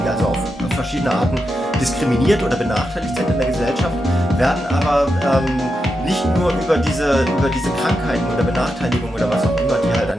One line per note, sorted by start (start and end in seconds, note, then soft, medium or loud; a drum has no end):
0.00 0.14 A#1 medium
0.00 0.31 G#3 medium
0.00 0.31 A#3 medium
0.00 0.31 C#4 medium
0.00 0.31 F4 medium
0.00 0.31 A#4 loud
0.00 0.73 G5 loud
0.09 shaker soft
0.20 0.31 A#1 loud
0.20 kick loud
0.20 closed hi-hat medium
0.20 high conga loud
0.20 shaker soft
0.34 0.47 G#3 medium
0.34 0.47 A#3 medium
0.34 0.47 C#4 medium
0.34 0.47 F4 medium
0.34 0.47 G#4 medium
0.34 finger snap medium
0.34 low conga medium
0.34 shaker soft
0.46 closed hi-hat medium
0.46 open hi-hat loud
0.46 shaker medium
0.60 0.69 A#1 medium
0.60 finger snap soft
0.60 high conga medium
0.60 shaker soft
0.71 1.22 F5 loud
0.71 finger snap loud
0.71 kick loud
0.71 snare loud
0.71 closed hi-hat medium
0.71 shaker soft
0.86 shaker soft
0.97 1.08 A#1 medium
0.97 closed hi-hat medium
0.97 open hi-hat loud
0.97 high conga loud
0.97 shaker medium
1.11 1.24 G#3 loud
1.11 1.24 A#3 loud
1.11 1.24 C#4 medium
1.11 1.24 F4 medium
1.11 1.24 G4 loud
1.11 finger snap medium
1.11 low conga medium
1.11 shaker soft
1.22 1.33 F2 loud
1.22 1.46 D#5 loud
1.22 kick loud
1.22 closed hi-hat medium
1.22 shaker soft
1.37 finger snap medium
1.37 snare medium
1.37 high conga medium
1.37 shaker soft
1.48 1.60 G#3 loud
1.48 1.60 A#3 medium
1.48 1.60 C#4 medium
1.48 1.60 F4 medium
1.48 1.60 G#4 loud
1.48 1.75 C#5 medium
1.48 closed hi-hat medium
1.48 open hi-hat loud
1.48 shaker medium
1.62 1.97 G#3 medium
1.62 1.97 A#3 medium
1.62 1.97 C#4 medium
1.62 1.97 F4 medium
1.62 1.97 G#4 medium
1.62 snare soft
1.62 shaker soft
1.74 2.24 F5 loud
1.74 finger snap loud
1.74 kick loud
1.74 snare loud
1.74 closed hi-hat medium
1.74 shaker soft
1.88 snare soft
1.88 high conga loud
1.88 shaker soft
1.99 2.36 D#3 medium
1.99 2.36 G3 medium
1.99 2.36 A#3 medium
1.99 2.36 C4 medium
1.99 2.36 F4 loud
1.99 closed hi-hat medium
1.99 open hi-hat loud
1.99 shaker medium
2.14 2.22 C#2 loud
2.14 shaker soft
2.25 2.36 C2 loud
2.25 3.29 F5 loud
2.25 kick loud
2.25 closed hi-hat medium
2.25 ride medium
2.25 high conga medium
2.25 shaker soft
2.39 2.52 D#3 medium
2.39 2.52 G3 medium
2.39 2.52 A#3 medium
2.39 2.52 C4 medium
2.39 2.52 D#4 medium
2.39 finger snap medium
2.39 low conga medium
2.39 shaker soft
2.51 closed hi-hat medium
2.51 open hi-hat loud
2.51 shaker medium
2.65 2.74 C2 medium
2.65 high conga medium
2.65 shaker soft
2.76 finger snap loud
2.76 kick loud
2.76 snare loud
2.76 closed hi-hat medium
2.76 ride medium
2.76 shaker soft
2.91 shaker soft
3.02 3.13 C2 medium
3.02 closed hi-hat medium
3.02 open hi-hat medium
3.02 high conga loud
3.02 shaker medium
3.16 3.29 D#3 loud
3.16 3.29 G3 medium
3.16 3.29 A#3 loud
3.16 3.29 C4 medium
3.16 3.29 D#4 loud
3.16 finger snap medium
3.16 low conga medium
3.16 shaker soft
3.28 3.53 D#5 loud
3.28 kick loud
3.28 closed hi-hat medium
3.28 ride medium
3.28 shaker soft
3.42 finger snap medium
3.42 high conga medium
3.42 shaker soft
3.53 3.64 G1 medium
3.53 3.66 D#3 loud
3.53 3.66 G3 medium
3.53 3.66 A#3 medium
3.53 3.66 C4 medium
3.53 3.66 D#4 loud
3.53 3.81 G5 medium
3.53 snare soft
3.53 closed hi-hat medium
3.53 open hi-hat loud
3.53 shaker medium
3.68 4.02 D#3 medium
3.68 4.02 G3 medium
3.68 4.02 A#3 medium
3.68 4.02 C4 medium
3.68 4.02 D#4 medium
3.68 finger snap soft
3.68 shaker soft
3.79 4.30 F5 loud
3.79 finger snap loud
3.79 kick loud
3.79 snare loud
3.79 closed hi-hat medium
3.79 ride medium
3.79 shaker soft
3.92 snare soft
3.92 high conga medium
3.92 shaker soft
4.05 4.25 F2 medium
4.05 4.41 F3 medium
4.05 4.41 G#3 medium
4.05 4.41 C4 medium
4.05 4.41 D#4 medium
4.05 4.41 G4 loud
4.05 closed hi-hat medium
4.05 open hi-hat medium
4.05 shaker medium
4.19 shaker soft
4.30 4.41 F2 loud
4.30 5.09 F5 loud
4.30 kick loud
4.30 closed hi-hat medium
4.30 ride medium
4.30 high conga medium
4.30 shaker soft
4.45 4.57 F3 medium
4.45 4.57 G#3 medium
4.45 4.57 C4 medium
4.45 4.57 D#4 medium
4.45 4.57 F4 medium
4.45 finger snap medium
4.45 low conga medium
4.45 shaker soft
4.56 closed hi-hat medium
4.56 open hi-hat loud
4.56 shaker medium
4.70 4.79 F2 medium
4.70 finger snap soft
4.70 high conga medium
4.70 shaker soft
4.82 finger snap loud
4.82 kick loud
4.82 snare loud
4.82 closed hi-hat medium
4.82 ride medium
4.82 shaker soft
4.96 shaker soft
5.07 5.18 F2 medium
5.07 5.86 G#5 loud
5.07 closed hi-hat medium
5.07 open hi-hat medium
5.07 high conga medium
5.07 shaker medium
5.21 5.34 F3 loud
5.21 5.34 G#3 medium
5.21 5.34 C4 medium
5.21 5.34 D#4 medium
5.21 5.34 F4 loud
5.21 finger snap medium
5.21 low conga medium
5.21 shaker soft
5.33 5.44 C2 loud
5.33 kick loud
5.33 closed hi-hat medium
5.33 ride medium
5.33 shaker soft
5.47 finger snap medium
5.47 snare soft
5.47 high conga medium
5.47 shaker soft
5.59 5.71 F3 medium
5.59 5.71 G#3 medium
5.59 5.71 C4 medium
5.59 5.71 D#4 medium
5.59 5.71 F4 loud
5.59 closed hi-hat medium
5.59 open hi-hat loud
5.59 shaker medium
5.73 6.07 F3 medium
5.73 6.07 G#3 medium
5.73 6.07 C4 medium
5.73 6.07 D#4 medium
5.73 6.07 F4 medium
5.73 snare soft
5.73 shaker soft
5.83 6.37 F#5 loud
5.83 finger snap loud
5.83 kick loud
5.83 snare loud
5.83 closed hi-hat medium
5.83 ride medium
5.83 shaker soft
5.98 snare medium
5.98 high conga medium
5.98 shaker soft
6.09 6.46 F#3 medium
6.09 6.46 A#3 medium
6.09 6.46 C#4 medium
6.09 6.46 D#4 medium
6.09 6.46 G#4 loud
6.09 closed hi-hat medium
6.09 open hi-hat medium
6.09 shaker medium
6.24 6.33 D#2 loud
6.24 shaker soft
6.35 6.46 D#2 loud
6.35 6.86 F5 loud
6.35 kick loud
6.35 closed hi-hat medium
6.35 ride medium
6.35 high conga medium
6.35 shaker soft
6.50 6.62 F#3 medium
6.50 6.63 A#3 medium
6.50 6.63 C#4 medium
6.50 6.63 D#4 medium
6.50 6.63 F#4 medium
6.50 finger snap medium
6.50 low conga loud
6.50 shaker soft
6.61 closed hi-hat medium
6.61 open hi-hat loud
6.61 shaker medium
6.75 6.84 D#2 medium
6.75 high conga medium
6.75 shaker soft
6.86 6.98 D#5 loud
6.86 finger snap loud
6.86 kick loud
6.86 snare loud
6.86 closed hi-hat loud
6.86 ride medium
6.86 shaker soft
7.01 shaker soft
7.12 7.23 D#2 medium
7.12 7.85 A#5 loud
7.12 closed hi-hat medium
7.12 open hi-hat medium
7.12 high conga medium
7.12 shaker medium
7.26 7.39 F#3 loud
7.26 7.39 A#3 loud
7.26 7.39 C#4 medium
7.26 7.39 D#4 medium
7.26 7.40 F4 loud
7.26 finger snap medium
7.26 low conga medium
7.26 shaker soft
7.38 kick loud
7.38 closed hi-hat medium
7.38 ride medium
7.38 shaker soft
7.52 finger snap medium
7.52 high conga medium
7.52 shaker soft
7.64 7.74 A#1 medium
7.64 7.76 F#3 loud
7.64 7.76 A#3 medium
7.64 7.76 C#4 medium
7.64 7.76 D#4 medium
7.64 7.76 F#4 loud
7.64 snare loud
7.64 closed hi-hat medium
7.64 open hi-hat loud
7.64 shaker medium
7.77 8.12 F#3 medium
7.77 8.12 A#3 medium
7.77 8.12 C#4 medium
7.77 8.12 D#4 medium
7.77 8.12 F#4 medium
7.77 finger snap soft
7.77 snare loud
7.77 closed hi-hat medium
7.77 shaker soft
7.89 8.37 F5 loud
7.89 finger snap loud
7.89 kick loud
7.89 snare loud
7.89 closed hi-hat medium
7.89 ride medium
7.89 shaker soft
8.03 snare loud
8.03 closed hi-hat medium
8.03 high conga medium
8.03 shaker soft
8.15 8.35 A#1 medium
8.15 8.51 G#3 medium
8.15 8.51 A#3 medium
8.15 8.51 C#4 medium
8.15 8.52 F4 medium
8.15 8.52 A#4 loud
8.15 snare loud
8.15 closed hi-hat medium
8.15 open hi-hat medium
8.15 shaker medium
8.29 snare medium
8.29 closed hi-hat medium
8.29 shaker soft
8.41 8.51 A#1 loud
8.41 8.88 F5 loud
8.41 kick loud
8.41 snare loud
8.41 closed hi-hat medium
8.41 ride medium
8.41 high conga medium
8.41 shaker soft
8.55 8.68 G#3 medium
8.55 8.68 A#3 medium
8.55 8.68 C#4 medium
8.55 8.68 F4 medium
8.55 8.68 G#4 medium
8.55 finger snap medium
8.55 snare loud
8.55 closed hi-hat medium
8.55 low conga loud
8.55 shaker soft
8.66 closed hi-hat medium
8.66 open hi-hat loud
8.66 shaker medium
8.81 8.89 A#1 medium
8.81 finger snap soft
8.81 high conga medium
8.81 shaker soft
8.92 finger snap loud
8.92 kick loud
8.92 snare loud
8.92 closed hi-hat medium
8.92 ride medium
8.92 shaker soft
9.06 shaker soft
9.17 9.28 A#1 loud
9.17 9.45 D#5 loud
9.17 snare loud
9.17 closed hi-hat medium
9.17 open hi-hat medium
9.17 high conga medium
9.17 shaker medium
9.32 9.45 G#3 loud
9.32 9.45 A#3 loud
9.32 9.45 C#4 medium
9.32 9.45 F4 loud
9.32 9.45 G4 loud
9.32 finger snap medium
9.32 low conga medium
9.32 shaker soft
9.43 10.11 C#5 loud
9.43 kick loud
9.43 snare medium
9.43 closed hi-hat medium
9.43 ride medium
9.43 shaker soft
9.58 finger snap medium
9.58 snare soft
9.58 high conga medium
9.58 shaker soft
9.68 9.81 G#3 loud
9.68 9.81 A#3 medium
9.68 9.81 C#4 medium
9.68 9.81 F4 medium
9.68 9.81 A#4 loud
9.68 closed hi-hat medium
9.68 open hi-hat loud
9.68 shaker medium
9.83 10.11 A#1 loud
9.83 10.05 G#3 medium
9.83 10.05 A#3 medium
9.83 10.05 C#4 medium
9.83 10.05 F4 medium
9.83 10.05 A#4 loud
9.83 snare loud
9.83 closed hi-hat medium
9.83 shaker soft
9.95 finger snap loud
9.95 kick loud
9.95 snare soft
9.95 ride medium
9.95 shaker soft